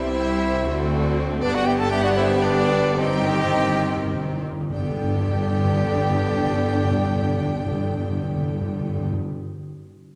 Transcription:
Already playing: cello section C2, double bass section C2, viola section G3 C4, french horn section C4 E4, violin section E4 G4 E5, trumpet E4, flute C5
0.67 double bass section D2, cello section D2, viola section D3 C4, french horn section C4 F#4, violin section D4 F#4
1.41 double bass section G1, cello section G2, viola section D3 B3, french horn section B3 G4, violin section D4 G4 D5, trumpet D4, flute B4
1.53 trumpet F#4, flute D5, violin section F#5
1.65 trumpet G4, flute E5, violin section G5
1.78 trumpet A4, flute F#5, violin section A5
1.91 trumpet G4, flute E5, violin section G5
2.02 trumpet F#4, flute D5, violin section F#5
2.15 trumpet E4, flute C5, violin section E5
2.41 trumpet D4, flute B4, violin section D5
2.97 timpani G2, viola section D#3 C4, violin section C4 G4 G5, french horn section C4 D#4, trumpet G4, flute D#5
3.05 timpani G2
3.13 timpani G2
3.22 timpani G2
3.29 timpani G2
3.38 timpani G2
3.46 timpani G2
3.54 timpani G2
3.62 timpani G2
3.71 timpani G2
3.79 timpani G2
3.87 timpani G2
3.97 timpani G2
4.05 timpani G2
4.14 timpani G2
4.23 timpani G2
4.33 timpani G2
4.42 timpani G2
4.52 timpani G2
4.61 timpani G2
4.70 double bass section G1, timpani G2, cello section G2, viola section D3 B3, french horn section B3 D4, violin section D4 G4 G5, trumpet G4, flute D5
4.77 timpani G2
4.84 timpani G2
4.90 timpani G2
4.97 timpani G2
5.03 timpani G2
5.09 timpani G2
5.15 timpani G2
5.22 timpani G2
5.28 timpani G2
5.34 timpani G2
5.40 timpani G2
5.46 timpani G2
5.53 timpani G2
5.59 timpani G2
5.65 timpani G2
5.71 timpani G2
5.78 timpani G2
5.84 timpani G2
5.90 timpani G2
5.97 timpani G2
6.03 timpani G2
6.10 timpani G2
6.15 timpani G2
6.21 timpani G2
6.28 timpani G2
6.34 timpani G2
6.40 timpani G2
6.46 timpani G2
6.53 timpani G2
6.59 timpani G2
6.66 timpani G2
6.72 timpani G2
6.79 timpani G2
6.85 timpani G2
6.91 timpani G2
6.97 timpani G2
7.03 timpani G2
7.10 timpani G2
7.16 timpani G2
7.22 timpani G2
7.29 timpani G2
7.35 timpani G2
7.41 timpani G2
7.47 timpani G2
7.53 timpani G2
7.60 timpani G2
7.66 timpani G2
7.72 timpani G2
7.78 timpani G2
7.84 timpani G2
7.91 timpani G2
7.97 timpani G2
8.04 timpani G2
8.10 timpani G2
8.16 timpani G2
8.23 timpani G2
8.29 timpani G2
8.36 timpani G2
8.43 timpani G2
8.49 timpani G2
8.55 timpani G2
8.61 timpani G2
8.68 timpani G2
8.74 timpani G2
8.80 timpani G2
8.87 timpani G2
8.93 timpani G2
8.99 timpani G2
9.05 timpani G2
9.12 timpani G2
9.19 timpani G2

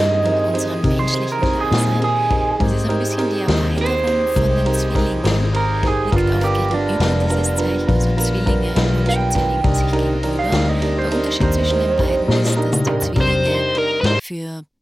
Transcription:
Already playing: fingered electric bass G2, tonewheel organ D#3 C4 D#4 G#4, upright piano C4 D#4 G4 A#4, clean electric guitar D#5
0.25 upright piano C4 D#4 G4 A#4, ride
0.53 upright piano C4 D#4 G4 C5, ride
0.84 fingered electric bass C3, upright piano C4 D#4 G4 A#4, kick, ride
0.99 clean electric guitar C5
1.13 upright piano C4 D#4 G4 A#4, ride
1.32 clean electric guitar A#4
1.42 upright piano C4 D#4 G4 C5, kick, snare, ride
1.61 clean electric guitar G#4
1.70 fingered electric bass A#2, upright piano C4 D#4 G4 A#4, snare, ride
2.00 upright piano C4 D#4 G4 A#4, ride
2.04 clean electric guitar G#4
2.29 upright piano C4 D#4 G4 A#4, kick, ride
2.60 fingered electric bass G#2, upright piano C4 D#4 G4 A#4, tonewheel organ C4 D#4 G4 G#4, kick, ride
2.88 upright piano C4 D#4 G4 A#4, ride
3.18 upright piano C4 D#4 G4 A#4, ride
3.47 fingered electric bass D#2, upright piano C4 D#4 G4 A#4, snare, ride
3.76 upright piano C4 D#4 G4 A#4, ride
3.81 clean electric guitar C5
4.06 upright piano C4 D#4 G4 C5, ride
4.36 fingered electric bass C2, upright piano C4 D#4 G4 A#4, kick, ride
4.66 upright piano C4 D#4 G4 A#4, ride
4.93 upright piano C4 D#4 G4 A#4, clean electric guitar A#4, kick, snare, ride
5.24 fingered electric bass G#1, upright piano C4 D#4 G4 A#4, snare, ride
5.53 upright piano C4 D#4 G4 A#4, clean electric guitar A#4, ride
5.83 upright piano C4 D#4 G4 A#4, kick, snare, ride
5.87 clean electric guitar G#4
6.11 fingered electric bass G1, tonewheel organ G3 B3 F4 A#4, upright piano B3 D4 F4 A#4, kick, ride
6.16 clean electric guitar F4
6.41 upright piano B3 D4 F4 A#4, clean electric guitar G4, ride
6.70 upright piano B3 D4 F4 G4, clean electric guitar D4, ride
7.00 fingered electric bass F1, upright piano B3 D4 F4 A#4, snare, ride
7.30 upright piano B3 D4 F4 A#4, ride
7.58 upright piano B3 D4 F4 A#4, ride
7.87 fingered electric bass A#1, upright piano B3 D4 F4 A#4, kick, ride
8.17 upright piano B3 D4 F4 A#4, ride
8.46 upright piano B3 D4 F4 A#4, kick, ride
8.75 fingered electric bass B1, upright piano B3 D4 F4 B4, snare, ride
9.06 upright piano B3 D4 F4 A#4, clean electric guitar G5, ride
9.35 upright piano B3 D4 F4 A#4, kick, snare, ride
9.64 fingered electric bass C2, tonewheel organ G3 C4 D#4 A#4, upright piano D4 D#4 G4 A#4, kick, ride
9.93 upright piano D4 D#4 G4 A#4, ride
10.23 upright piano D4 D#4 G4 A#4, ride
10.39 clean electric guitar F5
10.52 fingered electric bass D2, upright piano D4 D#4 G4 A#4, snare, ride
10.69 clean electric guitar D#5
10.82 upright piano D4 D#4 G4 A#4, ride
10.99 clean electric guitar C5
11.11 upright piano D4 D#4 G4 A#4, ride
11.40 fingered electric bass D#2, upright piano D4 D#4 G4 A#4, clean electric guitar C5, kick, ride
11.70 upright piano D4 D#4 G4 A#4, ride
11.99 upright piano D4 D#4 G4 A#4, kick, ride
12.28 fingered electric bass A#2, upright piano D4 D#4 G4 A#4, snare
12.45 snare
12.57 upright piano D4 D#4 G4 A#4
12.73 mid tom
12.86 upright piano D4 D#4 G4 A#4, mid tom
13.02 floor tom
13.15 fingered electric bass C3, tonewheel organ G3 C4 D#4 A#4, upright piano D4 D#4 G4 A#4, kick, ride
13.21 lead electric guitar C5
13.45 upright piano D4 D#4 G4 A#4, ride
13.75 upright piano D4 D#4 G4 A#4, lead electric guitar A#4, ride
14.01 fingered electric bass G#2, upright piano D4 D#4 G4 A#4, lead electric guitar B4, ride
14.05 lead electric guitar C5, snare

